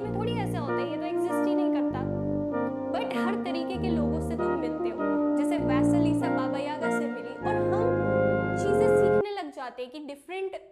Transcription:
<<
  \new Staff \with { instrumentName = "Trumpet" } { \time 3/4 \key bes \major \tempo 4 = 98 r4 d''4 d''4 | r4 d''4 d''4 | r4 ees''4 ees''4 | r4 f''4 f''4 |
\key f \dorian aes''8 f''4. f''4 | }
  \new Staff \with { instrumentName = "Flugelhorn" } { \time 3/4 \key bes \major r4 bes'4 bes'4 | r4 bes'4 bes'4 | r4 bes'4 bes'4 | r4 bes'4 bes'4 |
\key f \dorian c''4 c''2 | }
  \new Staff \with { instrumentName = "French horn" } { \time 3/4 \key bes \major bes4 \tuplet 3/2 { f'8 ees'8 f'8 } d'4 | d'4 c'4 bes8 c'8 | bes4 \tuplet 3/2 { f'8 ees'8 f'8 } d'4 | d'4 c'8 r8 bes8 r8 |
\key f \dorian f'4 c''4 aes'4 | }
  \new Staff \with { instrumentName = "Trombone" } { \clef bass \time 3/4 \key bes \major r4 bes4 bes4 | r4 bes4 bes4 | r4 g4 g4 | r4 f4 f4 |
\key f \dorian aes4 g8 f8 bes8 aes8 | }
  \new Staff \with { instrumentName = "Bass trombone" } { \clef bass \time 3/4 \key bes \major bes,,4 r2 | g,,4 r2 | ees,4 r2 | bes,,4 r2 |
\key f \dorian aes,,2 f,,4 | }
>>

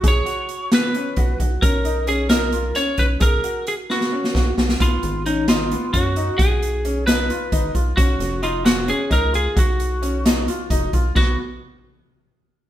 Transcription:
<<
  \new Staff \with { instrumentName = "Lead electric guitar" } { \time 7/8 \key b \lydian \tempo 4 = 132 cis''4. b'4. r8 | ais'4 gis'8 ais'4 cis''8 b'8 | ais'4 gis'8 fis'4. r8 | eis'4 dis'8 eis'4 fis'4 |
gis'4. b'4. r8 | fis'4 eis'8 fis'8 gis'8 ais'8 gis'8 | fis'2. r8 | fis'8 r2. | }
  \new Staff \with { instrumentName = "Grand piano" } { \time 7/8 \key b \lydian gis'8 fis'4 b8 cis'8 fis'8 fis'8 | cis'8 dis'8 cis'8 dis'8 eis'8 cis'4 | gis'8 fis'4 b8 cis'8 fis'8 fis'8 | b4 cis'8 dis'8 b8 cis'8 dis'8 |
fis'4 cis'8 dis'8 eis'8 dis'8 eis'8 | cis'4 dis'8 eis'8 cis'8 dis'8 eis'8 | fis'4 cis'8 dis'8 eis'8 dis'8 eis'8 | b8 r2. | }
  \new Staff \with { instrumentName = "Analog synth bass" } { \clef bass \time 7/8 \key b \lydian b,,8 r2 b,,8 b,,8 | b,,2. b,,8 | b,,8 r2 b,,8 b,,8 | b,,8 gis,,2 fis,4 |
b,,2~ b,,8 gis,,8 b,,8 | b,,8 eis,,2 cis,4 | b,,2~ b,,8 eis,,8 b,,8 | b,,8 r2. | }
  \new DrumStaff \with { instrumentName = "Drums" } \drummode { \time 7/8 <hh bd>8 hh8 hh8 <hh sn>8 hh8 <hh bd>8 <hh bd>8 | <hh bd>8 hh8 hh8 <hh sn>8 hh8 <hh sn>8 <hh bd>8 | <hh bd>8 hh8 hh8 sn16 sn8 sn16 <bd sn>8 sn16 sn16 | <hh bd>8 hh8 hh8 <hh sn>8 hh8 <hh bd>8 hh8 |
<hh bd>8 hh8 hh8 <hh sn>8 hh8 <hh bd>8 <hh bd>8 | <hh bd>8 <hh sn>8 hh8 <hh sn>8 hh8 <hh bd sn>8 hh8 | <hh bd>8 hh8 hh8 <hh sn>8 hh8 <hh bd>8 <hh bd>8 | <cymc bd>4. r4 r4 | }
>>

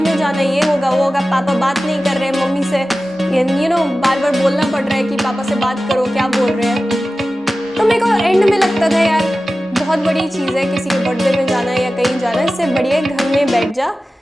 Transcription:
<<
  \new Staff \with { instrumentName = "Synth keys" } { \time 4/4 \key ees \minor \tempo 4 = 105 <ges ees' des''>16 r16 <ges ees' des''>16 r16 <ges ees' des''>16 r16 <ges ees' ees''>16 r16 <ges ees' des''>16 r16 <ges ees' des''>16 r16 <ges ees' des''>16 r16 <ges ees' des''>16 r16 | <ges ees' des''>16 r16 <ges ees' des''>16 r16 <ges ees' des''>16 r16 <ges ees' des''>16 r16 <ges ees' des''>16 r16 <ges ees' des''>16 r16 <ges ees' des''>16 r16 <ges ees' des''>16 r16 | <aes des' bes'>16 r16 <aes des' bes'>16 r16 <aes des' bes'>16 r16 <aes des' bes'>16 r16 <aes des' bes'>16 r16 <aes des' bes'>16 r16 <aes des' bes'>16 r16 <aes des' bes'>16 r16 | <aes des' bes'>16 r16 <aes des' bes'>16 r16 <aes des' bes'>16 r16 <aes des' bes'>16 r16 <aes des' bes'>16 r16 <aes des' bes'>16 r16 <aes des' bes'>16 r16 <aes des' bes'>16 r16 |
<ges ees' des''>16 r16 <ges ees' des''>16 r16 <ges ees' des''>16 r16 <ges ees' des''>16 r16 <ges ees' ges'>16 r16 <ges ees' des''>16 r16 <ges ees' des''>16 r16 <ges ees' des''>16 r16 | <ges ees' aes'>16 r16 <ges ees' des''>16 r16 <ges ees' des''>16 r16 <ges ees' ees''>16 r16 <ges ees' des''>16 r16 <ges ees' des''>16 r16 <ges ees' des''>16 r16 <ges ees' f'>16 r16 | }
  \new Staff \with { instrumentName = "Clean electric guitar" } { \time 4/4 \key ees \minor r1 | r1 | bes16 r16 des'16 r16 des'16 r8 f'16 r16 f'16 r16 des'16 r16 ees'16 r16 des'16 | bes16 r16 des'16 r16 des'16 r8 f'16 r16 f'16 r16 des'16 r16 ees'16 r16 des'16 |
ees'16 r16 des'16 r16 des'16 r8 ges'16 r16 ges'16 r16 des'16 r16 ees'16 r16 des'16 | ees'16 r16 des'16 r16 des'16 r8 ges'16 r16 ees'16 r16 des'16 r16 des'16 r16 ees'16 | }
  \new DrumStaff \with { instrumentName = "Drums" } \drummode { \time 4/4 r4 <hc sn>4 r4 <hc sn>4 | r4 <hc sn>4 r4 <hc sn>4 | r4 <hc sn>4 r4 <hc sn>4 | r4 <hc sn>4 r4 <hc sn>4 |
r4 <hc sn>4 r4 <hc sn>4 | r4 <hc sn>4 r4 <hc sn>4 | }
>>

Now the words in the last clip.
में जाना ये होगा, वो होगा, पापा बात नहीं कर रहे, मम्मी से, यू नो बार बार बोलना पड़ रहा है कि पापा से बात करो, क्या बोल रहे हैं। तो मेरे को एंड में लगता था यार, बहुत बड़ी चीज़ है किसी के बर्थडे में जाना या कहीं जाना, इससे बढ़िया घर में बैठ जा,